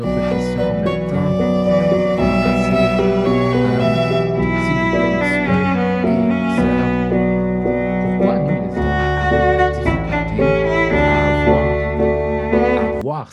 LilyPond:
<<
  \new Staff \with { instrumentName = "Violin" } { \time 4/4 \key b \minor \tempo 4 = 111 d''8 b'8 b'8 cis''8 d''2 | e''4 e''8 b'8 cis''8 b'8 e''8 r8 | r1 | r1 |
r1 | r1 | }
  \new Staff \with { instrumentName = "Grand piano" } { \time 4/4 \key b \minor b,,8 b8 d''8 fis'8 fis,8 b8 d''8 fis'8 | b,,8 b8 e''8 g'8 b,8 b8 e''8 g'8 | b,,4 <b fis' d''>4 fis,4 <ais fis' e''>4 | b,,4 <b fis' d''>4 <b fis' d''>4 <b fis' d''>4 |
d,4 <a fis' d''>4 a,,4 <a g' cis''>4 | d,4 <a fis' d''>4 <a fis' d''>4 <a fis' d''>4 | }
  \new Staff \with { instrumentName = "Cello" } { \time 4/4 \key b \minor fis4 e4 fis8 fis8 e8 fis8 | g2 fis4 e8 r8 | e'4. d'8 cis'8 b8 ais8 cis'8 | b4 fis4 fis4 g8 fis8 |
fis'4. fis'8 e'8 d'8 cis'8 e'8 | d'4 a4 a4 b8 a8 | }
>>